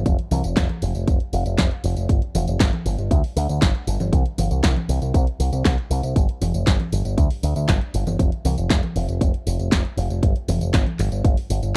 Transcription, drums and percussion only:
0.06 kick loud
0.06 closed hi-hat medium
0.06 tambourine soft
0.19 closed hi-hat soft
0.31 open hi-hat loud
0.31 tambourine medium
0.31 high conga medium
0.44 closed hi-hat soft
0.44 tambourine soft
0.57 kick loud
0.57 snare loud
0.57 clap medium
0.57 closed hi-hat medium
0.57 tambourine soft
0.69 closed hi-hat soft
0.69 high conga medium
0.82 open hi-hat loud
0.82 tambourine medium
0.95 closed hi-hat soft
0.95 tambourine soft
1.08 kick loud
1.08 closed hi-hat medium
1.08 tambourine soft
1.20 closed hi-hat soft
1.33 open hi-hat loud
1.33 tambourine medium
1.46 closed hi-hat soft
1.46 tambourine soft
1.58 kick loud
1.58 snare loud
1.58 clap loud
1.58 closed hi-hat loud
1.58 tambourine soft
1.71 closed hi-hat soft
1.84 open hi-hat loud
1.84 tambourine medium
1.97 closed hi-hat soft
1.97 tambourine soft
2.09 kick loud
2.09 closed hi-hat medium
2.09 tambourine soft
2.22 closed hi-hat soft
2.35 open hi-hat loud
2.35 tambourine medium
2.35 high conga medium
2.48 closed hi-hat soft
2.48 tambourine soft
2.60 kick loud
2.60 snare loud
2.60 clap medium
2.60 closed hi-hat medium
2.60 tambourine soft
2.73 closed hi-hat soft
2.73 high conga medium
2.86 open hi-hat loud
2.86 tambourine medium
2.98 closed hi-hat soft
2.98 tambourine soft
3.11 kick loud
3.11 closed hi-hat medium
3.11 tambourine soft
3.24 open hi-hat medium
3.37 open hi-hat loud
3.37 tambourine medium
3.49 closed hi-hat soft
3.49 tambourine soft
3.62 kick loud
3.62 snare loud
3.62 clap medium
3.62 closed hi-hat medium
3.62 tambourine soft
3.75 closed hi-hat soft
3.87 open hi-hat loud
3.87 tambourine medium
4.00 closed hi-hat soft
4.00 tambourine soft
4.00 high conga medium
4.13 kick loud
4.13 closed hi-hat medium
4.13 tambourine soft
4.26 closed hi-hat soft
4.38 open hi-hat loud
4.38 tambourine medium
4.38 high conga medium
4.51 closed hi-hat soft
4.51 tambourine soft
4.63 kick loud
4.63 snare loud
4.63 clap medium
4.63 closed hi-hat medium
4.63 tambourine soft
4.76 closed hi-hat soft
4.76 high conga medium
4.89 open hi-hat loud
4.89 tambourine medium
5.02 closed hi-hat soft
5.02 tambourine soft
5.14 kick loud
5.14 closed hi-hat medium
5.14 tambourine soft
5.27 closed hi-hat soft
5.40 open hi-hat loud
5.40 tambourine medium
5.53 closed hi-hat soft
5.53 tambourine soft
5.65 kick loud
5.65 snare loud
5.65 clap medium
5.65 closed hi-hat medium
5.65 tambourine soft
5.78 closed hi-hat soft
5.91 open hi-hat loud
5.91 tambourine medium
6.03 closed hi-hat soft
6.03 tambourine soft
6.16 kick loud
6.16 closed hi-hat medium
6.16 tambourine soft
6.29 closed hi-hat soft
6.42 open hi-hat loud
6.42 tambourine medium
6.42 high conga medium
6.54 closed hi-hat soft
6.54 tambourine soft
6.67 kick loud
6.67 snare loud
6.67 clap medium
6.67 closed hi-hat medium
6.67 tambourine soft
6.80 closed hi-hat soft
6.80 high conga medium
6.92 open hi-hat loud
6.92 tambourine medium
7.05 closed hi-hat soft
7.05 tambourine soft
7.18 kick loud
7.18 closed hi-hat medium
7.18 tambourine soft
7.31 open hi-hat medium
7.43 open hi-hat loud
7.43 tambourine medium
7.56 closed hi-hat soft
7.56 tambourine soft
7.68 kick loud
7.68 snare loud
7.68 clap medium
7.68 closed hi-hat medium
7.68 tambourine soft
7.81 closed hi-hat soft
7.94 open hi-hat loud
7.94 tambourine medium
8.07 closed hi-hat soft
8.07 tambourine soft
8.07 high conga medium
8.19 kick loud
8.19 closed hi-hat loud
8.19 tambourine soft
8.32 closed hi-hat soft
8.45 open hi-hat loud
8.45 tambourine medium
8.45 high conga medium
8.58 closed hi-hat soft
8.58 tambourine soft
8.70 kick loud
8.70 snare loud
8.70 clap medium
8.70 closed hi-hat loud
8.70 tambourine soft
8.83 closed hi-hat soft
8.83 high conga medium
8.96 open hi-hat loud
8.96 tambourine medium
9.09 closed hi-hat soft
9.09 tambourine soft
9.21 kick loud
9.21 closed hi-hat loud
9.21 tambourine soft
9.34 closed hi-hat soft
9.47 open hi-hat loud
9.47 tambourine medium
9.59 closed hi-hat soft
9.59 tambourine soft
9.72 kick loud
9.72 snare loud
9.72 clap medium
9.72 closed hi-hat loud
9.72 tambourine soft
9.85 closed hi-hat soft
9.98 open hi-hat loud
9.98 tambourine medium
10.10 closed hi-hat soft
10.10 tambourine soft
10.23 kick loud
10.23 closed hi-hat loud
10.23 tambourine soft
10.36 closed hi-hat soft
10.48 open hi-hat loud
10.48 tambourine medium
10.48 high conga medium
10.61 closed hi-hat soft
10.61 tambourine soft
10.74 kick loud
10.74 snare loud
10.74 clap medium
10.74 closed hi-hat loud
10.74 tambourine soft
10.86 closed hi-hat soft
10.86 high conga medium
10.99 clap medium
10.99 open hi-hat loud
10.99 tambourine medium
11.12 closed hi-hat soft
11.12 tambourine soft
11.24 kick loud
11.24 closed hi-hat medium
11.24 tambourine soft
11.37 open hi-hat medium
11.50 open hi-hat loud
11.50 tambourine medium
11.63 closed hi-hat soft
11.63 tambourine soft

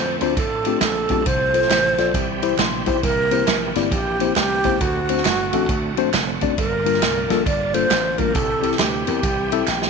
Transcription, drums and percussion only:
0.21 ride bell medium
0.21 tambourine medium
0.37 kick loud
0.37 ride bell medium
0.37 tambourine medium
0.65 ride bell medium
0.65 tambourine medium
0.81 snare loud
0.81 clap loud
0.81 ride bell medium
0.81 tambourine medium
1.09 kick medium
1.09 ride bell medium
1.09 tambourine medium
1.26 kick loud
1.26 ride bell medium
1.26 tambourine medium
1.54 ride bell medium
1.54 tambourine medium
1.62 snare soft
1.70 snare loud
1.70 clap medium
1.70 ride bell medium
1.70 tambourine loud
1.98 snare soft
1.98 ride bell medium
1.98 tambourine medium
2.14 kick loud
2.14 ride bell medium
2.14 tambourine medium
2.42 ride bell medium
2.42 tambourine medium
2.59 snare loud
2.59 clap medium
2.59 ride bell medium
2.59 tambourine loud
2.86 kick medium
2.86 ride bell medium
2.86 tambourine medium
3.03 kick loud
3.03 ride bell medium
3.03 tambourine medium
3.31 ride bell medium
3.31 tambourine medium
3.47 snare loud
3.47 clap medium
3.47 ride bell medium
3.47 tambourine loud
3.75 snare soft
3.75 ride bell medium
3.75 tambourine medium
3.92 kick loud
3.92 ride bell medium
3.92 tambourine medium
4.20 ride bell medium
4.20 tambourine medium
4.36 snare loud
4.36 clap medium
4.36 ride bell medium
4.36 tambourine loud
4.64 kick medium
4.64 ride bell medium
4.64 tambourine medium
4.81 kick loud
4.81 ride bell medium
4.81 tambourine medium
5.09 ride bell medium
5.09 tambourine medium
5.17 snare soft
5.25 snare loud
5.25 clap loud
5.25 ride bell medium
5.25 tambourine medium
5.53 ride bell medium
5.53 tambourine medium
5.69 kick loud
5.69 ride bell medium
5.69 tambourine medium
5.97 ride bell medium
5.97 tambourine soft
6.14 snare loud
6.14 clap loud
6.14 ride bell medium
6.14 tambourine medium
6.41 kick medium
6.41 ride bell medium
6.41 tambourine medium
6.58 kick loud
6.58 ride bell medium
6.58 tambourine medium
6.86 ride bell medium
6.86 tambourine medium
6.94 snare soft
7.02 snare loud
7.02 clap loud
7.02 ride bell medium
7.02 tambourine medium
7.30 snare soft
7.30 ride bell medium
7.30 tambourine medium
7.46 kick loud
7.46 ride bell medium
7.46 tambourine medium
7.74 ride bell medium
7.74 tambourine soft
7.91 snare loud
7.91 clap loud
7.91 ride bell medium
7.91 tambourine loud
8.18 kick medium
8.18 ride bell soft
8.18 tambourine medium
8.35 kick loud
8.35 ride bell medium
8.35 tambourine medium
8.63 ride bell medium
8.63 tambourine medium
8.71 snare soft
8.79 snare loud
8.79 clap loud
8.79 ride bell medium
8.79 tambourine loud
9.07 ride bell medium
9.07 tambourine medium
9.23 kick loud
9.23 ride bell medium
9.23 tambourine medium
9.52 ride bell medium
9.52 tambourine soft
9.67 snare medium
9.67 clap loud
9.67 tambourine loud
9.82 snare medium

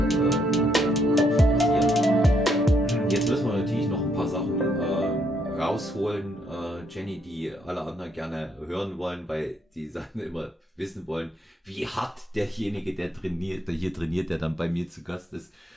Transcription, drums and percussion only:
0.10 closed hi-hat medium
0.32 closed hi-hat medium
0.53 closed hi-hat medium
0.75 snare loud
0.75 closed hi-hat medium
0.96 closed hi-hat medium
1.17 closed hi-hat medium
1.39 kick medium
1.39 closed hi-hat medium
1.60 closed hi-hat medium
1.82 closed hi-hat soft
1.89 closed hi-hat medium
1.96 closed hi-hat medium
2.03 closed hi-hat medium
2.24 kick medium
2.24 closed hi-hat medium
2.46 snare loud
2.46 closed hi-hat medium
2.67 kick medium
2.67 closed hi-hat medium
2.89 closed hi-hat medium
3.10 closed hi-hat medium
3.16 closed hi-hat medium
3.21 closed hi-hat medium
3.27 closed hi-hat medium

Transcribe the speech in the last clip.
äh, im im Kopf passieren. Jetzt müssen wir natürlich noch ein paar Sachen ähm, rausholen, äh, Jenny, die alle anderen gerne hören wollen, weil die Sachen immer wissen wollen, wie hart derjenige, der trainiert, der hier trainiert, der dann bei mir zu Gast ist.